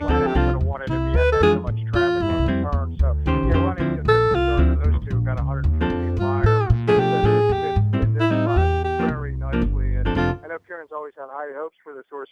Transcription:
Already playing: D4
0.08 D2 F3 C4 D4 A4
0.25 G4, muted upright bass stroke
0.35 C2 F3 C4 D4 F4 A4
0.61 E2
0.77 muted upright bass stroke
0.87 C2 E4
1.14 D2 B4
1.32 A4
1.40 F2 E3 G#3 D4 F4 G#4
1.67 A2
1.93 E2 F4
2.20 G2 E4
2.29 E2
2.38 C2
2.46 F2 G3 C4 E4
2.73 E2
2.99 D2
3.26 D#2 D#3 C#4 G4 C5
3.34 C#2
3.43 A#1
3.52 F2 D#3 C#4 G4 C5
3.78 D2 D3 F3 C4 E4
4.05 A#1 A4
4.31 C2 F4
4.57 D2 D3 F3 C4 E4
4.84 D#2
4.93 C#2
5.02 A#1
5.11 A#1
5.37 C#2
5.64 D#2
5.81 F3 C4 D4 A4
5.90 F2
6.17 G2 F4
6.44 A2 A4
6.70 A#2
6.88 F3 A3 D4 G#4
6.96 B2 G4
7.23 A2 F3 A3 D4 G#4
7.49 E2 G4
7.76 G#2
7.93 G3 C4 E4
8.02 A2
8.21 E4
8.30 G3 C4 D#4 E4
8.47 F4
8.56 E2 G4
8.84 G4
8.99 F3 A#3 D4
9.09 C2
9.53 F3 A#3 D4
9.62 G1
10.05 F3 C4 D4 A4
10.15 F1 F3 C4 D4 F4 A4

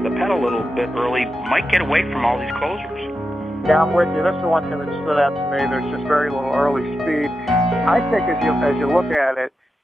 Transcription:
Already playing: B1 B2 D#4
0.00 G#4
0.11 D#5
0.24 G#4
0.36 G#5
0.47 D#6
0.59 C2
0.71 C3
0.83 D#4
0.96 G#4
1.08 F#5
1.20 D#5
1.33 G#5
1.46 F#6
1.59 C#2
1.73 G#2
1.86 C#4
1.98 G#4
2.12 F5
2.25 C#5
2.37 G#5
2.50 F6
2.64 G#5
2.77 F5
2.89 G#4
3.02 C#4
3.15 G#2
3.28 C#4
3.40 G#2
3.54 C#4
3.64 F#1 F#2 F#5
3.90 A#4
4.01 C#4
4.14 C#5
4.39 F#5
4.63 C#3 C#5
4.87 A#4
4.99 C#4
5.12 C#5
5.36 F#5
5.59 B1 G#5
5.82 G#4
6.05 D#5
6.30 G#5
6.53 B1 D#5
6.77 G#4
6.99 D#5
7.23 G#5
7.47 A#1 F#5
7.72 A#4
7.83 C#4
7.95 C#5
8.19 F#5
8.41 B1 G#5
8.66 G#4
8.89 D#5

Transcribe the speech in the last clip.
the pedal a little bit early, might get away from all these closers. Yeah, I'm with you. That's the one thing that stood out to me. There's just very little early speed. I think as you as you look at it,